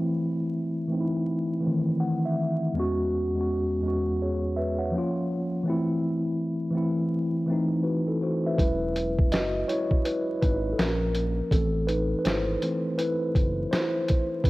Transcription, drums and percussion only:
8.58 kick loud
8.58 closed hi-hat medium
8.96 closed hi-hat medium
9.19 kick loud
9.32 snare loud
9.32 closed hi-hat medium
9.69 closed hi-hat medium
9.91 kick medium
10.05 closed hi-hat medium
10.42 kick medium
10.42 closed hi-hat medium
10.79 snare loud
10.79 closed hi-hat medium
11.15 closed hi-hat medium
11.51 kick loud
11.51 closed hi-hat medium
11.88 closed hi-hat medium
12.25 snare loud
12.25 closed hi-hat medium
12.62 closed hi-hat medium
12.99 closed hi-hat medium
13.35 kick loud
13.35 closed hi-hat medium
13.73 snare loud
13.73 closed hi-hat medium
14.08 kick medium
14.08 closed hi-hat medium
14.44 kick loud
14.44 closed hi-hat medium

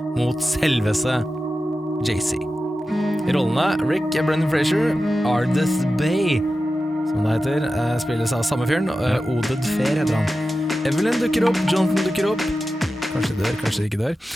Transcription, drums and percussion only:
9.44 snare soft
9.44 closed hi-hat medium
9.65 closed hi-hat medium
9.86 snare soft
9.86 closed hi-hat medium
10.07 closed hi-hat medium
10.28 snare soft
10.28 closed hi-hat medium
10.49 closed hi-hat medium
10.70 snare medium
10.70 closed hi-hat soft
10.92 closed hi-hat medium
10.98 closed hi-hat medium
11.13 snare medium
11.13 closed hi-hat medium
11.34 closed hi-hat medium
11.47 low woodblock medium
11.55 snare medium
11.55 closed hi-hat medium
11.68 low woodblock soft
11.76 closed hi-hat medium
11.97 snare medium
11.97 closed hi-hat medium
12.19 closed hi-hat medium
12.40 snare medium
12.40 closed hi-hat medium
12.61 closed hi-hat soft
12.67 closed hi-hat medium
12.82 kick loud
12.82 snare medium
12.82 closed hi-hat medium
13.03 snare medium
13.03 closed hi-hat medium
13.24 kick medium
13.24 snare medium
13.24 closed hi-hat medium
13.45 snare medium
13.45 closed hi-hat medium
13.66 kick loud
13.66 snare medium
13.66 closed hi-hat medium

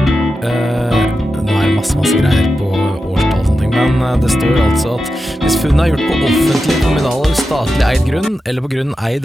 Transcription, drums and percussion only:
6.55 snare medium
6.69 snare medium
6.82 kick loud
6.82 closed hi-hat medium
6.97 snare soft
7.11 closed hi-hat medium
7.24 kick loud
7.24 closed hi-hat medium
7.38 snare loud
7.38 clap loud
7.38 closed hi-hat medium
7.67 snare soft
7.67 closed hi-hat medium
7.80 kick loud
7.80 snare soft
7.94 closed hi-hat medium
8.23 closed hi-hat medium

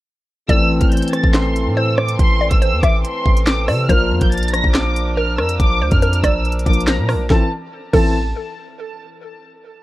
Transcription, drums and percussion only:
0.49 kick loud
0.49 closed hi-hat medium
0.81 kick loud
0.81 closed hi-hat medium
0.92 closed hi-hat medium
0.97 closed hi-hat medium
1.02 closed hi-hat medium
1.08 closed hi-hat medium
1.13 cross-stick medium
1.13 closed hi-hat medium
1.24 kick medium
1.34 snare loud
1.34 clap loud
1.34 closed hi-hat medium
1.56 closed hi-hat medium
1.98 cross-stick loud
2.09 closed hi-hat medium
2.19 kick loud
2.19 closed hi-hat medium
2.51 kick loud
2.51 closed hi-hat medium
2.62 closed hi-hat medium
2.83 kick loud
2.83 cross-stick medium
2.83 closed hi-hat medium
3.05 closed hi-hat medium
3.26 kick loud
3.37 closed hi-hat medium
3.47 snare loud
3.47 clap loud
3.47 closed hi-hat medium
3.68 cross-stick loud
3.68 open hi-hat medium
3.89 kick loud
3.89 closed hi-hat medium
4.21 kick loud
4.21 closed hi-hat medium
4.32 closed hi-hat medium
4.37 closed hi-hat medium
4.43 closed hi-hat medium
4.48 closed hi-hat medium
4.53 cross-stick medium
4.53 closed hi-hat medium
4.64 kick medium
4.74 snare loud
4.74 clap loud
4.74 closed hi-hat medium
4.96 closed hi-hat medium
5.38 cross-stick loud
5.49 closed hi-hat medium
5.60 kick loud
5.60 closed hi-hat medium
5.91 kick loud
5.91 closed hi-hat medium
6.02 closed hi-hat medium
6.13 closed hi-hat medium
6.24 kick medium
6.24 cross-stick medium
6.24 closed hi-hat medium
6.45 closed hi-hat soft
6.52 closed hi-hat medium
6.59 closed hi-hat medium
6.66 kick loud
6.66 closed hi-hat medium
6.73 closed hi-hat medium
6.80 closed hi-hat medium
6.87 snare loud
6.87 clap medium
6.87 closed hi-hat medium
7.09 cross-stick loud
7.09 open hi-hat medium
7.30 kick loud
7.30 snare medium
7.94 kick loud
7.94 crash medium

